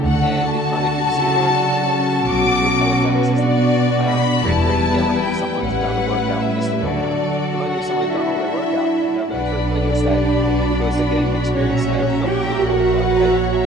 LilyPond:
<<
  \new Staff \with { instrumentName = "Violin section" } { \time 6/8 \key d \major \tempo 4. = 54 fis''8 a''2~ a''8 | d'''4 b'8 d''4 b''8 | a''4 g''8 fis''4 e''8 | d''4 fis''8 e''4. |
\key b \minor d''2. | cis''4 g''8 fis''4. | }
  \new Staff \with { instrumentName = "Violin section" } { \time 6/8 \key d \major << { a'2.~ | a'4. d''4. | b'4. b'4. | a'2~ a'8 r8 |
\key b \minor <b' fis''>16 <d'' b''>16 <b' fis''>16 <d'' b''>16 <b' fis''>16 <d'' b''>16 <b' fis''>16 <d'' b''>16 <b' fis''>16 <d'' b''>16 <b' fis''>16 <d'' b''>16 | <cis'' fis''>16 <e'' ais''>16 <cis'' fis''>16 <e'' ais''>16 <cis'' fis''>16 <e'' ais''>16 <cis'' fis''>16 <e'' ais''>16 <cis'' fis''>16 <e'' ais''>16 <cis'' fis''>16 <e'' ais''>16 | } \\ { fis'2. | fis'4. fis'4. | e'4. e'4. | fis'2~ fis'8 r8 |
r2. | r2. | } >> }
  \new Staff \with { instrumentName = "Viola section" } { \time 6/8 \key d \major << { d'4. e'8 d'8 cis'8~ | cis'4. d'4. | b4. cis'4. | d'2~ d'8 r8 |
\key b \minor b'8 a'8 g'8 fis'4.~ | fis'4. ais'8 b'8 cis''8 | } \\ { a4. fis4.~ | fis4. b4. | g4. g4. | fis2~ fis8 r8 |
r2. | r2. | } >> }
  \new Staff \with { instrumentName = "Cello section" } { \clef bass \time 6/8 \key d \major d4. cis4. | b,2. | e,4. a,4. | d4 fis'8 e'4. |
\key b \minor d'2. | cis'4 g'8 fis'4. | }
  \new Staff \with { instrumentName = "Double bass section" } { \clef bass \time 6/8 \key d \major d,4 r2 | b,,4 r2 | e,,4 r8 a,,4 r8 | d,4 r2 |
\key b \minor b,,4. b,,4. | ais,,4. ais,,4. | }
>>